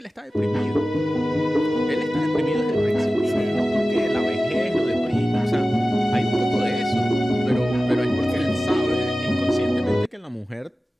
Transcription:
0.34 2.71 G#2 soft
0.34 2.70 B4 soft
0.54 0.86 B3 soft
0.75 0.93 D#4 soft
0.75 0.93 A#4 soft
0.94 1.26 D#3 soft
1.15 1.46 B3 soft
1.34 1.66 D#3 soft
1.55 1.73 D#4 soft
1.55 1.73 A#4 soft
1.75 2.39 B3 soft
2.14 2.46 D#3 soft
2.34 2.52 D#4 soft
2.34 2.52 A#4 soft
2.54 2.74 B3 soft
2.74 5.08 G#2 soft
2.74 5.09 E5 soft
2.94 3.26 B3 soft
3.15 3.32 E4 soft
3.15 3.32 F#4 soft
3.34 3.66 G#3 soft
3.55 3.86 B3 soft
3.74 4.06 G#3 soft
3.95 4.12 E4 soft
3.95 4.12 F#4 soft
4.14 4.77 B3 soft
4.54 4.85 G#3 soft
4.74 4.91 E4 soft
4.74 4.91 F#4 soft
4.94 5.13 B3 soft
5.12 7.46 A#1 soft
5.12 7.46 F#5 medium
5.33 5.64 G#3 soft
5.52 5.70 C#4 soft
5.52 5.70 F#4 soft
5.72 6.04 A#2 soft
5.92 6.24 G#3 soft
6.12 6.44 A#2 soft
6.32 6.50 C#4 soft
6.32 6.50 F#4 soft
6.53 7.15 G#3 soft
6.92 7.23 A#2 soft
7.10 7.28 C#4 soft
7.10 7.28 F#4 soft
7.29 7.50 G#3 soft
7.50 9.83 B1 soft
7.50 9.84 D#5 medium
7.71 8.02 B3 soft
7.90 8.08 D#4 soft
7.90 8.08 F#4 soft
8.10 8.41 F#2 soft
8.29 8.61 B3 soft
8.48 8.80 F#2 soft
8.69 8.87 D#4 soft
8.69 8.87 F#4 soft
8.88 9.52 B3 soft
9.28 9.60 F#2 soft
9.48 9.66 D#4 soft
9.48 9.66 F#4 soft
9.68 9.88 B3 soft
9.87 10.05 G#2 medium
9.87 10.05 B4 medium

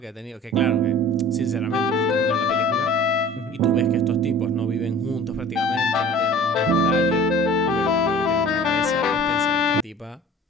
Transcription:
0.52 3.57 A2 medium
0.52 3.57 G3 medium
0.52 3.58 B3 medium
0.52 3.58 C4 medium
0.57 3.59 E4 medium
1.73 1.90 G4 medium
1.91 2.12 A4 medium
2.10 2.33 C5 medium
2.31 2.52 D5 medium
2.51 2.67 E5 medium
2.72 2.89 D5 medium
2.88 3.24 E5 medium
3.59 6.64 A2 medium
3.59 6.64 G3 medium
3.59 6.65 B3 medium
3.59 6.65 C4 medium
3.59 6.65 E4 medium
5.57 5.74 G5 loud
5.77 5.92 A5 medium
5.94 6.00 D5 medium
5.94 6.01 E5 medium
5.94 6.15 G5 medium
6.14 6.34 E5 medium
6.33 6.50 D5 medium
6.55 6.63 A4 medium
6.55 6.62 C5 medium
6.55 6.73 E5 medium
6.66 9.70 D2 medium
6.66 9.71 F3 medium
6.66 9.71 A3 medium
6.66 9.72 C4 medium
6.66 9.72 E4 medium
6.72 6.89 D5 medium
6.92 7.07 C5 medium
7.11 7.28 A4 medium
7.30 7.49 C5 medium
7.47 7.70 A4 medium
7.69 7.89 G4 medium
7.87 8.09 E4 medium
8.07 8.28 G4 medium
8.26 8.43 E4 medium
8.46 8.61 D#4 medium
8.65 8.86 D4 medium
8.85 9.00 C4 medium
9.03 9.11 G3 medium
9.03 9.11 B3 medium
9.03 9.80 D4 loud
9.74 9.80 A2 medium
9.74 9.80 G3 medium
9.74 9.80 B3 medium
9.74 9.80 C4 medium

